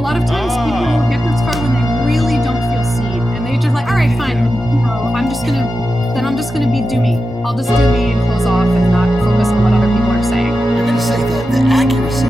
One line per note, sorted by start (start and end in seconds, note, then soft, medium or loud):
0.00 0.44 F6 soft
0.09 0.81 A#1 soft
0.09 3.85 A#1 medium
0.09 3.85 A#2 soft
0.09 0.33 A#2 medium
0.09 3.85 F5 soft
0.48 0.71 A#2 soft
0.84 1.09 A#2 medium
0.84 3.08 G#6 soft
1.23 1.46 A#2 medium
1.61 1.84 A#2 soft
1.99 2.22 A#2 medium
2.37 2.60 A#3 soft
2.75 2.98 A#2 soft
3.14 3.36 A#2 medium
3.52 3.74 A#2 soft
3.89 7.65 A#1 medium
3.89 4.61 A#1 soft
3.89 4.12 A#2 medium
3.89 7.45 A#2 soft
3.89 7.45 F5 soft
4.27 4.50 A#2 soft
4.65 4.88 A#2 soft
5.03 5.26 A#2 medium
5.42 5.64 A#2 soft
5.79 6.02 A#2 medium
6.17 6.40 A#3 soft
6.55 6.78 A#2 soft
6.93 7.16 A#2 medium
7.31 7.54 A#2 soft
7.68 11.45 A#1 medium
7.68 7.92 A#2 medium
7.68 11.45 G#4 soft
7.68 11.45 C#5 medium
7.68 11.44 F5 medium
7.68 12.28 A#5 soft
7.68 12.28 B5 soft
8.07 8.30 A#2 soft
8.07 9.17 F3 soft
8.45 8.68 A#3 soft
8.83 9.05 A#2 soft
9.21 9.44 A#2 medium
9.21 9.97 G#3 soft
9.21 11.45 D#6 soft
9.59 9.81 A#2 soft
9.97 10.20 A#3 soft
9.97 11.49 A#3 medium
10.34 10.57 A#2 medium
10.72 10.95 A#3 soft
11.10 11.33 A#3 soft
11.48 12.28 A#1 soft
11.48 12.28 A#1 medium
11.48 11.71 A#2 medium
11.48 12.28 C4 medium
11.48 12.28 G#4 soft
11.48 12.28 C#5 soft
11.48 12.28 F5 soft
11.86 12.09 A#2 soft
12.24 12.28 A#3 soft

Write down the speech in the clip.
lot of times people Oh. will get this card when they really don't feel seen and they just like all right fine Yeah. you know i'm just gonna then i'm just gonna be do me i'll just do me and close off and not focus on what other people are saying I gotta say the the accuracy